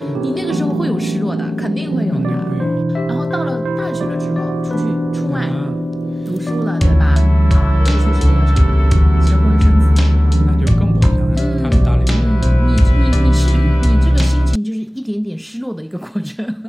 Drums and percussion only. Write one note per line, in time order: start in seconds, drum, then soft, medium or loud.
6.81 kick loud
6.81 closed hi-hat medium
7.16 closed hi-hat medium
7.51 kick medium
7.51 closed hi-hat medium
7.86 snare loud
7.86 closed hi-hat medium
8.21 closed hi-hat medium
8.56 kick medium
8.56 closed hi-hat medium
8.91 kick loud
8.91 closed hi-hat medium
9.27 closed hi-hat soft
9.61 kick medium
9.61 closed hi-hat medium
9.96 snare loud
9.96 closed hi-hat medium
10.32 closed hi-hat medium
10.67 kick medium
10.67 closed hi-hat medium
11.02 kick loud
11.02 closed hi-hat medium
11.37 closed hi-hat soft
11.72 kick medium
11.72 closed hi-hat medium
12.07 snare loud
12.07 closed hi-hat medium
12.43 closed hi-hat medium
12.78 kick medium
12.78 closed hi-hat medium
13.13 closed hi-hat medium
13.48 closed hi-hat medium
13.83 closed hi-hat medium
14.18 snare loud
14.18 closed hi-hat medium